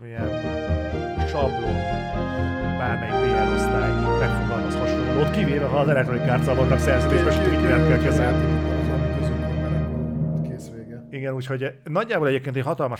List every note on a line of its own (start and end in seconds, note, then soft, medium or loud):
0.17 0.26 D#2 soft
0.17 0.27 D#2 soft
0.17 0.89 D#3 medium
0.17 0.27 A#3 soft
0.17 0.89 D#4 medium
0.17 0.28 G4 soft
0.17 0.31 C5 soft
0.17 0.88 D#5 soft
0.17 0.89 D#5 medium
0.17 0.94 D#5 medium
0.17 1.13 G5 soft
0.43 0.51 D#2 soft
0.43 0.52 D#2 soft
0.43 0.53 A#3 soft
0.43 0.53 G4 soft
0.43 0.69 A#4 soft
0.68 0.76 D#2 soft
0.68 0.77 D#2 soft
0.68 0.76 A#3 soft
0.68 0.76 G4 soft
0.68 0.93 C5 soft
0.91 1.00 D#2 soft
0.91 1.02 D#2 soft
0.91 1.00 A#3 soft
0.91 1.17 F4 medium
0.91 1.00 G4 soft
0.91 1.04 A#4 soft
0.91 1.16 F5 soft
0.91 1.17 F5 soft
0.91 1.01 F5 soft
1.15 1.24 D#2 soft
1.15 1.26 D#2 soft
1.15 1.25 A#3 soft
1.15 1.25 G4 soft
1.15 1.34 G4 medium
1.15 1.68 A#4 soft
1.15 1.32 G5 medium
1.15 1.23 G5 medium
1.15 1.65 G5 soft
1.15 1.25 G5 medium
1.33 1.50 G#4 medium
1.33 1.49 G#5 medium
1.33 1.39 G#5 soft
1.33 1.41 G#5 medium
1.40 1.49 D#2 soft
1.40 1.50 D#2 soft
1.40 1.48 A#3 soft
1.40 1.48 G4 soft
1.48 1.66 G4 medium
1.48 1.65 G5 medium
1.48 1.56 G5 medium
1.48 1.66 G5 medium
1.64 1.74 F1 medium
1.64 1.74 F2 medium
1.64 1.73 G#3 soft
1.64 1.73 F4 soft
1.64 2.14 F4 medium
1.64 1.93 C5 medium
1.64 2.12 F5 medium
1.64 2.14 F5 medium
1.64 2.13 G#5 soft
1.68 2.15 F5 medium
1.90 1.98 F1 medium
1.90 1.99 F2 soft
1.90 1.98 G#3 soft
1.90 1.98 F4 soft
1.90 2.15 D5 soft
2.13 2.22 F1 medium
2.13 2.23 F2 medium
2.13 2.21 G#3 soft
2.13 2.21 F4 soft
2.13 2.84 C5 soft
2.13 2.85 C5 medium
2.13 2.87 C5 soft
2.13 2.39 D#5 medium
2.13 2.62 G#5 soft
2.17 2.86 C4 medium
2.37 2.46 F1 medium
2.37 2.48 F2 soft
2.37 2.45 G#3 soft
2.37 2.46 F4 soft
2.37 3.08 F5 medium
2.61 2.71 F1 medium
2.61 2.71 F2 medium
2.61 2.69 G#3 medium
2.61 2.70 F4 soft
2.61 3.10 G#5 medium
2.85 2.95 F1 medium
2.85 2.94 F2 medium
2.85 2.93 G#3 medium
2.85 2.93 F4 medium
3.09 4.52 A#1 medium
3.09 3.77 A#2 medium
3.09 4.52 A#2 medium
3.09 4.02 G#3 medium
3.09 4.02 D#4 medium
3.09 3.78 G4 loud
3.09 3.56 D#5 medium
3.09 3.77 G5 medium
3.09 3.78 G5 medium
3.09 3.84 G5 medium
3.09 3.36 G5 medium
3.34 4.06 F5 medium
3.57 4.07 D#5 medium
3.81 4.06 F4 medium
3.81 4.06 F5 medium
3.81 4.07 F5 medium
4.05 4.55 G#3 medium
4.05 4.56 D4 medium
4.05 4.23 A#4 medium
4.05 4.57 D5 medium
4.05 4.60 F5 medium
4.05 4.22 A#5 medium
4.05 4.23 A#5 medium
4.22 4.39 G4 medium
4.22 4.39 G5 medium
4.22 4.42 G5 medium
4.22 4.40 G5 medium
4.38 4.55 F4 medium
4.38 4.56 F5 medium
4.38 4.57 F5 medium
4.55 5.84 D#2 medium
4.55 5.84 D#3 medium
4.55 5.86 G3 medium
4.55 5.82 D#4 medium
4.55 5.84 F4 medium
4.55 5.82 D#5 medium
4.55 5.79 D#5 medium
4.55 5.80 D#5 medium
4.55 5.83 D#5 medium
4.55 5.83 G5 medium
4.64 4.70 D#3 soft
4.72 4.79 D#3 soft
4.81 4.87 D#3 soft
4.88 4.94 D#3 soft
5.02 5.10 D#3 soft
5.12 5.19 D#3 soft
5.20 5.25 D#3 soft
5.26 5.33 D#3 medium
5.35 5.40 D#3 medium
5.42 5.48 D#3 medium
5.49 5.56 D#3 medium
5.57 5.63 D#3 medium
5.64 5.70 D#3 medium
5.72 5.77 D#3 medium
5.78 5.85 D#3 medium
5.86 5.92 D#3 medium
5.93 6.01 D#3 medium
6.05 9.76 D#2 medium
6.05 6.11 D#3 medium
6.05 9.76 D#3 medium
6.05 9.76 D#4 medium
6.05 9.76 F4 medium
6.05 9.76 G4 medium
6.05 9.76 D#5 medium
6.05 9.76 G5 medium
6.12 6.18 D#3 medium
6.18 6.24 D#3 medium
6.24 6.31 D#3 medium
6.31 6.37 D#3 medium
6.37 6.43 D#3 medium
6.43 6.50 D#3 medium
6.50 6.56 D#3 medium
6.56 6.62 D#3 medium
6.63 6.69 D#3 medium
6.70 6.76 D#3 medium
6.76 6.82 D#3 medium
6.82 6.88 D#3 medium
6.89 6.95 D#3 medium
6.95 7.01 D#3 medium
7.01 7.07 D#3 medium
7.07 7.13 D#3 medium
7.14 7.20 D#3 medium
7.21 7.27 D#3 medium
7.28 7.34 D#3 medium
7.34 7.40 D#3 medium
7.40 7.46 D#3 medium
7.46 7.52 D#3 medium
7.52 7.59 D#3 medium
7.59 7.65 D#3 medium
7.65 7.71 D#3 medium
7.71 7.77 D#3 medium
7.77 7.83 D#3 medium
7.83 7.89 D#3 medium
7.89 7.96 D#3 medium
7.96 8.02 D#3 medium
8.03 8.09 D#3 medium
8.09 8.15 D#3 medium
8.15 8.21 D#3 medium
8.21 8.27 D#3 medium
8.27 8.33 D#3 medium
8.33 8.39 D#3 medium
8.39 8.45 D#3 medium
8.45 8.51 D#3 medium
8.51 8.57 D#3 medium
8.57 8.63 D#3 medium
8.64 8.70 D#3 medium
8.70 8.77 D#3 medium
8.77 8.83 D#3 medium
8.83 8.89 D#3 medium
8.89 8.95 D#3 medium
8.95 9.01 D#3 medium
9.01 9.07 D#3 medium
9.08 9.14 D#3 medium
9.14 9.20 D#3 medium
9.20 9.26 D#3 medium
9.26 9.33 D#3 medium
9.33 9.39 D#3 medium
9.39 9.45 D#3 medium
9.45 9.51 D#3 medium
9.52 9.58 D#3 medium
9.58 9.64 D#3 medium
9.64 9.70 D#3 medium
9.71 9.77 D#3 medium
9.77 9.83 D#3 medium
9.84 9.90 D#3 medium
9.90 9.96 D#3 medium
9.96 10.02 D#3 medium
10.03 10.08 D#3 medium
10.08 10.15 D#3 medium
10.15 10.21 D#3 medium
10.21 10.27 D#3 medium
10.27 10.33 D#3 medium
10.33 10.40 D#3 medium
10.40 10.46 D#3 medium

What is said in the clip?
ilyen sablon, bármelyik PR osztály megfogalmaz hasonlót, kivéve ha az elektronikárccal vannak szerződésben, és a Twittert kell kezelni. játékipar az valami közük van, mert akkor kész vége. Igen, úgyhogy nagyjából egyébként egy hatalmas